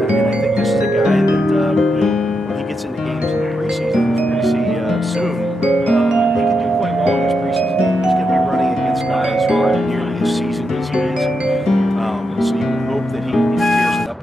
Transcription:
Already playing: vibraphone D#4 F4 G4 C5
0.08 nylon-string guitar A#2 G#3 C#4 F4, vibraphone C#5
0.33 vibraphone C5
0.56 nylon-string guitar G#3 C#4 F4, vibraphone A#4
0.81 vibraphone G#4
1.05 nylon-string guitar D#3 G3 C#4 F4, vibraphone G4
1.28 vibraphone D#4
1.76 nylon-string guitar D#4 F4 C5
2.01 nylon-string guitar G#3
2.49 nylon-string guitar D#4 F4 C5
2.97 nylon-string guitar D#3
3.22 nylon-string guitar D#4 F4 C5, vibraphone A#4
3.69 vibraphone C5
3.94 nylon-string guitar C3 A#3 D#4 F#4, vibraphone D5
4.18 vibraphone D#5
4.42 nylon-string guitar A#3 D#4 F#4
4.67 nylon-string guitar A3 D#4
4.89 nylon-string guitar F3
5.15 vibraphone C5
5.62 nylon-string guitar C#4 G#4 C5, vibraphone C#5
5.86 nylon-string guitar A#3, vibraphone D#5
6.11 vibraphone F5
6.35 nylon-string guitar C#4 G#4 C5
6.82 nylon-string guitar F3
7.06 nylon-string guitar C#4 G#4 C5, vibraphone C#5
7.56 vibraphone D#5
7.78 nylon-string guitar F#3 C4 E4 A#4, vibraphone E5
8.04 vibraphone F#5
8.28 nylon-string guitar C4 E4 A#4
8.52 nylon-string guitar C4 E4 A#4
8.76 nylon-string guitar C#3 C4 E4 A#4
9.01 vibraphone C5
9.24 vibraphone C#5
9.49 nylon-string guitar A#3 D#4 G#4, vibraphone C5
9.73 nylon-string guitar F3
10.21 nylon-string guitar A#3 D#4 G#4
10.69 nylon-string guitar D3 C4 F#4 A4
10.93 nylon-string guitar C4 F#4 A4, vibraphone C5
11.17 vibraphone D5
11.40 vibraphone C5
11.66 nylon-string guitar G3 C#4 F4 A#4
12.37 nylon-string guitar A#3 E4 G4
12.61 nylon-string guitar C3
13.33 nylon-string guitar A#3 D#4 G#4
13.57 nylon-string guitar F3, flute G#5

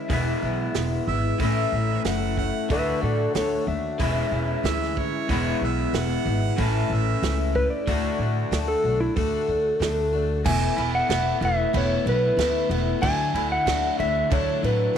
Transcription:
Already playing: steel-string acoustic guitar C#4, electric slide guitar E5
0.09 upright bass E1, steel-string acoustic guitar E2 B2 E3 G#3 B3 E4, tonewheel organ B3 E4 G#4, kick, open hi-hat
0.13 electric slide guitar E5
0.42 upright bass B1, steel-string acoustic guitar E3 G#3 B3 E4
0.74 upright bass E1, steel-string acoustic guitar E3 G#3 B3, snare, open hi-hat
0.78 steel-string acoustic guitar E4
1.07 upright bass G#1, steel-string acoustic guitar G#3 B3 E4, harmonica E5
1.11 steel-string acoustic guitar E3
1.40 upright bass A1, steel-string acoustic guitar A2 E3 A3 C#4, tonewheel organ C#4 E4 A4, harmonica E5, kick, open hi-hat
1.44 steel-string acoustic guitar E4
1.72 upright bass A1, steel-string acoustic guitar A3 C#4 E4
2.04 upright bass F#1, steel-string acoustic guitar E3 A3 C#4 E4, harmonica F#5, snare, open hi-hat
2.36 steel-string acoustic guitar A3 C#4 E4, harmonica F#5, kick
2.68 upright bass D2, steel-string acoustic guitar D3 A3 D4 F#4, tonewheel organ D4 F#4 A4, electric slide guitar B4, kick, open hi-hat
2.73 electric slide guitar E5
3.00 upright bass A2, steel-string acoustic guitar A3 D4 F#4, electric slide guitar A4
3.05 electric slide guitar D5
3.33 upright bass D2, steel-string acoustic guitar D3 A3 D4 F#4, electric slide guitar A4 C#5, snare, open hi-hat
3.66 upright bass D#2, steel-string acoustic guitar D4 F#4, electric slide guitar E5
3.70 steel-string acoustic guitar A3
3.99 upright bass E1, steel-string acoustic guitar E3 G#3 C#4 E4, tonewheel organ C#4 E4 G#4, kick, open hi-hat
4.31 upright bass E1, steel-string acoustic guitar G#3 C#4 E4
4.63 upright bass D2, steel-string acoustic guitar E3 G#3 C#4 E4, harmonica E5, snare, open hi-hat
4.82 snare
4.97 steel-string acoustic guitar G#3 C#4 E4, harmonica C#5, kick
5.29 upright bass E1, steel-string acoustic guitar E2 B2 E3 G#3 B3 E4, tonewheel organ B3 E4 G#4, kick, open hi-hat
5.61 upright bass B1, steel-string acoustic guitar E3 G#3 B3 E4, harmonica E5
5.93 upright bass E1, steel-string acoustic guitar E3 G#3 B3 E4, harmonica F#5, snare, open hi-hat
6.25 upright bass G#1, steel-string acoustic guitar E3 G#3 B3 E4
6.57 upright bass A1, steel-string acoustic guitar A2 E3 A3 C#4 E4, tonewheel organ C#4 E4 A4, kick, open hi-hat
6.61 harmonica A5
6.90 upright bass A1, steel-string acoustic guitar C#4 E4
6.94 steel-string acoustic guitar A3, harmonica E5
7.22 upright bass C#2, steel-string acoustic guitar E3 A3 C#4 E4, snare, open hi-hat
7.54 steel-string acoustic guitar A3 C#4 E4, electric slide guitar B4, kick
7.70 electric slide guitar D5
7.86 upright bass D2, steel-string acoustic guitar D3 A3 D4 F#4, tonewheel organ D4 F#4 A4, kick, open hi-hat
8.19 upright bass A2, steel-string acoustic guitar A3 D4 F#4
8.51 upright bass D2, steel-string acoustic guitar D3 A3 D4 F#4, snare, open hi-hat
8.68 electric slide guitar A4
8.83 upright bass B1, steel-string acoustic guitar D4 F#4
8.88 steel-string acoustic guitar A3
9.00 electric slide guitar E4
9.16 upright bass D2, steel-string acoustic guitar D3 A3 D4 F#4, electric slide guitar A4, kick, open hi-hat
9.47 upright bass D2, steel-string acoustic guitar A3 D4 F#4
9.79 upright bass D2, steel-string acoustic guitar D3 A3 D4 F#4, snare, open hi-hat
10.12 steel-string acoustic guitar A3 D4 F#4
10.44 upright bass E1, steel-string acoustic guitar E2 B2 E3 A3 B3 E4, tonewheel organ B3 E4 A4, grand piano E4 A4 B4 E5, electric slide guitar G#5, kick, crash
10.76 upright bass E1, steel-string acoustic guitar E3 A3 B3 E4, crash
10.95 electric slide guitar F#5
11.07 upright bass E1, steel-string acoustic guitar E3 A3 B3 E4, grand piano E4 A4 B4 E5, snare, crash
11.40 upright bass E1, steel-string acoustic guitar E3 A3 B3 E4, crash
11.45 electric slide guitar E5
11.73 upright bass E1, steel-string acoustic guitar E2 B2 E3 A3 B3 E4, grand piano E4 A4 B4 E5, electric slide guitar C#5, kick, crash
12.06 upright bass B1, steel-string acoustic guitar E3 A3 B3 E4, electric slide guitar B4, crash
12.37 upright bass D2, steel-string acoustic guitar E3 A3, grand piano E4 A4 B4 E5, snare, crash
12.41 steel-string acoustic guitar B3 E4
12.69 upright bass E1, steel-string acoustic guitar E3 A3 B3 E4, crash
13.01 upright bass D2, steel-string acoustic guitar D3 F#3 A3 D4 E4, tonewheel organ D4 E4 F#4, grand piano F#4 A4 D5 E5, electric slide guitar G#5, kick, crash
13.33 upright bass D2, steel-string acoustic guitar A3 D4 E4, crash
13.52 electric slide guitar F#5
13.65 upright bass D2, steel-string acoustic guitar F#3 A3 D4 E4, grand piano F#4 A4 D5 F#5, snare, crash
13.98 upright bass D2, steel-string acoustic guitar A3 D4 E4, electric slide guitar E5, crash
14.30 upright bass D2, steel-string acoustic guitar D3 F#3 A3 D4 E4, grand piano D4 F#4 A4 E5, electric slide guitar C#5, kick, crash
14.62 upright bass A2, clean electric guitar F#3, steel-string acoustic guitar D4 E4, electric slide guitar B4, crash
14.66 steel-string acoustic guitar A3
14.94 steel-string acoustic guitar F#3

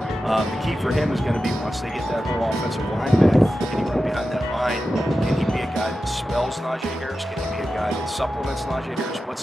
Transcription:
Already playing: grand piano A3 E4 F#4 C#5, vibraphone F#5
0.09 fingered electric bass G#1, horn section E4 F#4 A4, kick, closed hi-hat
0.25 snare
0.36 fingered electric bass F#1, grand piano A3 E4 F#4 C#5, clean electric guitar C#4 E4 A4, horn section E4 F#4 A4, snare, closed hi-hat, tambourine
0.64 fingered electric bass F#1, clean electric guitar C#4 E4 A4, kick, open hi-hat
0.90 fingered electric bass B1, grand piano B2 B3 D#4 F#4 D#5, kick, closed hi-hat, tambourine
1.17 grand piano B3 D#4 F#4 D#5, vibraphone G#5, kick, snare, closed hi-hat
1.31 fingered electric bass B1, vibraphone F#5
1.44 fingered electric bass C#2, grand piano B3 D#4 F#4 G#4, clean electric guitar D#4 F#4 B4, snare, closed hi-hat, tambourine
1.71 fingered electric bass B1, kick, closed hi-hat
1.89 vibraphone G#5
1.97 grand piano B3 D#4 F#4 D#5, kick, closed hi-hat, tambourine
2.02 vibraphone A5
2.12 muted fingered electric bass stroke
2.25 fingered electric bass D#2, horn section D#4 F#4 B4, kick, closed hi-hat
2.40 snare
2.51 grand piano B3 D#4 F#4 G#4, clean electric guitar D#4 F#4 B4, horn section D#4 F#4 B4, snare, closed hi-hat, tambourine
2.79 fingered electric bass C#2, clean electric guitar D#4 F#4 B4, kick, closed hi-hat
2.93 fingered electric bass A1
3.00 vibraphone F5
3.06 fingered electric bass B1, grand piano B2 B3 D#4 F#4 D#5, vibraphone F#5, closed hi-hat, tambourine
3.33 grand piano B3 D#4 F#4 D#5, kick, closed hi-hat
3.45 fingered electric bass B1, vibraphone G#5
3.60 fingered electric bass C#2, grand piano B3 D#4 F#4 B4, clean electric guitar D#4 F#4 B4, snare, closed hi-hat, tambourine
3.86 fingered electric bass B1, vibraphone D#5, kick, closed hi-hat
4.14 grand piano B3 D#4 F#4 F#5, kick, closed hi-hat, tambourine
4.27 muted fingered electric bass stroke
4.41 fingered electric bass C#2, horn section D#4 F#4 B4, kick, closed hi-hat
4.56 snare
4.68 grand piano B3 D#4 F#4 D#5, clean electric guitar D#4 F#4 B4, horn section D#4 F#4 B4, snare, tambourine
4.95 fingered electric bass D#2, clean electric guitar D#4 F#4 B4, vibraphone E5, snare
5.09 snare
5.22 fingered electric bass E2, grand piano E3 G#4 B4 E5, kick, crash, tambourine
5.49 vibraphone F#5, kick, snare, closed hi-hat
5.63 fingered electric bass E2, closed hi-hat
5.75 clean electric guitar E4 G#4 B4, grand piano G4 B4 E5, vibraphone G#5, snare, closed hi-hat, tambourine
5.82 grand piano G#4
6.02 fingered electric bass B1, vibraphone G#5, kick, closed hi-hat
6.29 fingered electric bass B1, grand piano G#4 B4 E5, kick, closed hi-hat, tambourine
6.56 fingered electric bass E3, closed hi-hat
6.82 fingered electric bass E2, clean electric guitar E4 G#4 B4, grand piano G#4 B4 E5, snare, closed hi-hat, tambourine
7.10 fingered electric bass F#2, closed hi-hat
7.15 vibraphone E5
7.24 closed hi-hat
7.36 fingered electric bass E2, grand piano E3 G#4 B4 D#5, kick, closed hi-hat, tambourine
7.45 grand piano E5
7.63 vibraphone F#5, kick, snare, closed hi-hat
7.78 fingered electric bass E2, closed hi-hat
7.90 clean electric guitar E4 G#4 B4, grand piano G4 B4 E5, vibraphone G#5, snare, closed hi-hat, tambourine
7.97 grand piano G#4
8.16 fingered electric bass C#2, vibraphone G#5, kick, closed hi-hat
8.43 fingered electric bass B1, grand piano G#4 B4 E5, kick, closed hi-hat, tambourine
8.70 fingered electric bass E3, kick, closed hi-hat
8.97 clean electric guitar E4 G#4 B4, grand piano G#4 B4 E5, snare, closed hi-hat, tambourine

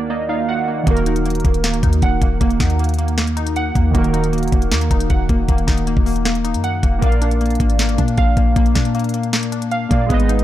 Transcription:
Already playing: analog synth pad D#2 D#3 A#3 F#4, synth keys D#3 D#4 F#4 A#4 D5
0.10 synth keys A#3 D#5
0.29 synth keys D#4 F5
0.49 synth keys F#5
0.68 synth keys A#3
0.83 808-style bass D#1, synth keys D#3 A#3 D#4, kick, closed hi-hat
0.88 synth keys F#4 A#4
0.97 closed hi-hat
1.06 synth keys D#4, closed hi-hat
1.16 closed hi-hat
1.25 synth keys A#3, closed hi-hat
1.30 closed hi-hat
1.35 closed hi-hat
1.40 closed hi-hat
1.45 808-style bass D1, synth keys A#3, kick, closed hi-hat
1.54 closed hi-hat
1.64 synth keys A#3, snare, closed hi-hat
1.74 closed hi-hat
1.83 808-style bass D#2, synth keys D#4, kick, closed hi-hat
1.93 closed hi-hat
2.02 808-style bass D#1, synth keys F#5, kick, closed hi-hat
2.22 808-style bass D#1, synth keys A#3, kick, closed hi-hat
2.41 808-style bass D#1, synth keys A#3, kick, closed hi-hat
2.50 closed hi-hat
2.60 808-style bass D#2, synth keys D#4, kick, snare, closed hi-hat
2.70 closed hi-hat
2.79 synth keys A#3, closed hi-hat
2.84 closed hi-hat
2.89 closed hi-hat
2.94 closed hi-hat
2.99 synth keys A#3, closed hi-hat
3.08 closed hi-hat
3.18 synth keys A#3, snare, closed hi-hat
3.27 closed hi-hat
3.37 synth keys D#4, closed hi-hat
3.47 closed hi-hat
3.56 synth keys F#5, closed hi-hat
3.75 808-style bass D#2, synth keys A#3, kick, closed hi-hat
3.91 808-style bass D#1, synth keys D#3 A#3 D#4, kick, closed hi-hat
3.96 synth keys F#4 A#4
4.04 closed hi-hat
4.13 synth keys D#4, closed hi-hat
4.24 closed hi-hat
4.33 synth keys A#3, closed hi-hat
4.38 closed hi-hat
4.43 closed hi-hat
4.48 closed hi-hat
4.52 808-style bass D#1, synth keys A#3, kick, closed hi-hat
4.62 closed hi-hat
4.72 808-style bass D#2, synth keys A#3, snare, closed hi-hat
4.81 closed hi-hat
4.91 808-style bass D#1, synth keys D#4, kick, closed hi-hat
5.00 closed hi-hat
5.10 808-style bass D#1, synth keys F#5, kick, closed hi-hat
5.29 808-style bass D#1, synth keys A#3, kick, closed hi-hat
5.48 808-style bass D#1, synth keys A#3, kick, closed hi-hat
5.58 closed hi-hat
5.67 808-style bass D#1, synth keys D#4, kick, snare, closed hi-hat
5.78 closed hi-hat
5.87 synth keys A#3, closed hi-hat
5.97 808-style bass D#1, kick
6.06 synth keys A#3, open hi-hat
6.16 closed hi-hat
6.25 synth keys A#3, snare, closed hi-hat
6.35 closed hi-hat
6.44 synth keys D#4, closed hi-hat
6.54 808-style bass F#2, closed hi-hat
6.64 synth keys F#5, closed hi-hat
6.83 808-style bass D#1, synth keys A#3, kick, closed hi-hat
6.99 808-style bass A#1, synth keys A#3 A#4, kick, closed hi-hat
7.04 synth keys D5 F5
7.12 closed hi-hat
7.22 synth keys D4, closed hi-hat
7.31 closed hi-hat
7.41 synth keys A#3, closed hi-hat
7.46 closed hi-hat
7.50 closed hi-hat
7.55 closed hi-hat
7.60 808-style bass G#1, synth keys A#3, kick, closed hi-hat
7.70 closed hi-hat
7.79 synth keys A#3, snare, closed hi-hat
7.89 closed hi-hat
7.98 808-style bass A#2, synth keys D4, kick, closed hi-hat
8.08 closed hi-hat
8.17 808-style bass A#1, synth keys F5, kick, closed hi-hat
8.37 808-style bass A#1, synth keys A#3, kick, closed hi-hat
8.56 808-style bass A#1, synth keys A#3, kick, closed hi-hat
8.66 closed hi-hat
8.75 808-style bass A#2, synth keys D4, kick, snare, closed hi-hat
8.85 closed hi-hat
8.95 synth keys A#3, closed hi-hat
8.99 closed hi-hat
9.04 closed hi-hat
9.09 closed hi-hat
9.14 synth keys A#3, closed hi-hat
9.23 closed hi-hat
9.33 synth keys A#3, snare, closed hi-hat
9.43 closed hi-hat
9.52 synth keys D4, closed hi-hat
9.62 closed hi-hat
9.71 synth keys F5, closed hi-hat
9.89 808-style bass A#2, synth keys A#3 A#4 D5 F5, kick, closed hi-hat
10.06 808-style bass G#1, synth keys G#3 B3 G#4, kick, closed hi-hat
10.11 synth keys B4 D#5
10.20 closed hi-hat
10.29 synth keys D#4, closed hi-hat
10.39 closed hi-hat

